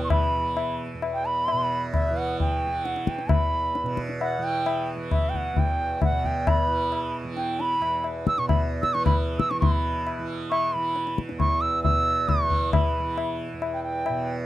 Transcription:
Already playing: tanpura E2 B2 E3
0.04 bansuri C#6
0.09 bansuri B5, tabla na, tabla ge
0.37 tanpura E3
0.57 tabla na
0.94 tanpura E2
1.02 tabla na
1.14 bansuri G5
1.26 bansuri B5
1.48 tabla na
1.52 tanpura B2
1.94 bansuri E5, tabla na, tabla ge
2.11 tanpura E3
2.17 bansuri F#5
2.40 bansuri G5, tabla tin, tabla ge
2.67 tanpura E3
2.85 bansuri F#5, tabla te
2.96 tabla te
3.07 bansuri G5, tabla ke
3.19 tabla te
3.26 tanpura E2, tabla na, tabla ge
3.31 bansuri B5
3.75 tabla te
3.83 tanpura B2, tabla te
3.97 tabla ke
4.09 tabla te
4.21 bansuri F#5, tabla na
4.38 tanpura E3
4.44 bansuri G5
4.66 tabla na
4.96 tanpura E3
5.11 bansuri E5, tabla na, tabla ge
5.29 bansuri G5
5.34 bansuri F#5, tabla ge
5.53 tanpura E2, tabla tin, tabla ge
5.59 bansuri G5
6.02 bansuri F#5, tabla na, tabla ge
6.10 tanpura B2
6.24 bansuri G5, tabla ge
6.47 bansuri B5, tabla na, tabla ge
6.67 tanpura E3
6.92 tabla na
7.24 tanpura E3
7.37 bansuri G5, tabla te
7.60 bansuri B5, tabla te
7.81 tanpura E2, tabla na
8.04 tabla na
8.27 bansuri E6, tabla ke
8.38 tanpura B2, bansuri C#6, tabla te
8.48 bansuri B5, tabla na, tabla ge
8.82 bansuri E6, tabla ke
8.93 tanpura E3, bansuri C#6, tabla te
9.06 bansuri B5, tabla na, tabla ge
9.39 bansuri E6, tabla ke
9.50 tanpura E3, bansuri C#6, tabla te
9.60 tanpura B2, bansuri B5, tabla na, tabla ge
10.07 tabla na
10.19 tanpura E3
10.51 bansuri C#6, tabla na
10.73 tanpura E3, bansuri B5
10.96 tabla te
11.07 tabla te
11.18 tabla ke
11.29 tanpura E2, tabla te
11.39 bansuri C#6, tabla na, tabla ge
11.61 bansuri E6
11.83 tanpura B2, bansuri E6, tabla tin, tabla ge
12.29 bansuri C#6, tabla na, tabla ge
12.42 tanpura E3
12.51 tabla ge
12.73 bansuri B5, tabla na, tabla ge
12.99 tanpura E3
13.18 tabla na
13.53 tanpura E2
13.62 tabla na
13.74 bansuri G5
13.84 bansuri G5
14.06 tanpura B2, tabla na

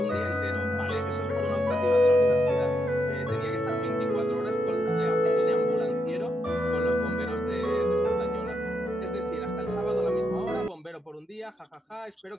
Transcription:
Already playing: harp B2 F#3 G#3 D#4 F#4 A4 B4 C#5 A5 B5 C#6
0.09 harp F#2 D#5 D#6, clarinet B4
0.31 harp C#4
0.51 harp A3
0.72 harp C#3
0.89 harp C#4 C#5 C#6, clarinet A4
1.11 harp B3
1.29 harp C#4, clarinet C#5
1.49 harp A3
1.67 harp C#3 B4 B5
1.71 clarinet D#5
1.88 harp C#4
2.08 harp A3
2.29 harp C#3
2.46 harp C#4 A4 A5, clarinet C#5
2.68 harp B3
2.87 harp C#4, clarinet B4
3.08 harp A3
3.26 harp A2 C#5 C#6, clarinet A4
3.49 harp C#4
3.67 harp B3 E5 E6
3.89 harp A3
4.09 harp C#4, clarinet G#4
4.29 harp B3
4.48 harp C#4, clarinet A4
4.67 harp A3
4.86 harp E3 F#5 F#6
5.07 harp C#4
5.24 harp B3 E5 E6
5.47 harp A3
5.68 harp C#4
5.88 harp B3
6.07 harp C#4
6.27 harp A3
6.44 harp E2 D5 D6, clarinet B4
6.66 harp B3
6.87 harp A3
7.07 harp F#3
7.25 harp B3, clarinet A4
7.46 harp A3
7.63 harp B3 C#5 C#6, clarinet G#4
7.85 harp F#3
8.04 harp D2 A4 A5, clarinet A4
8.25 harp B3
8.45 harp A3, clarinet B4
8.65 harp F#3
8.86 harp B3, clarinet A4
9.06 harp A3
9.25 harp B3
9.46 harp F#3
9.66 harp B1, clarinet G#4
9.88 harp B3
10.07 harp G#3, clarinet F#4
10.29 harp F#3
10.47 harp B3 E4 E5, clarinet G#4

